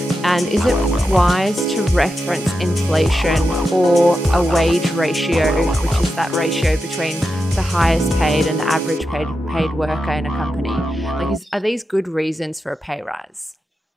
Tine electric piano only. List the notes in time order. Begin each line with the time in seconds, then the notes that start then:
Already playing: C#4 E4 G#4 B4
0.68 C#4 E4 G#4 B4
1.58 C#4 E4 G#4 B4
3.24 C#4 E4 G#4 B4
3.36 C#4 E4 G#4 B4
3.84 C#4 E4 G#4 B4
5.44 C#4 E4 G#4 B4
6.33 C#4 E4 G#4 B4
8.00 C#4 E4 G#4 B4
8.11 C#4 E4 G#4 B4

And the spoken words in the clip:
And is it wise to reference inflation or a wage ratio, which is that ratio between the highest paid and the average paid paid worker in a company? Like, is, are these good reasons for a pay rise?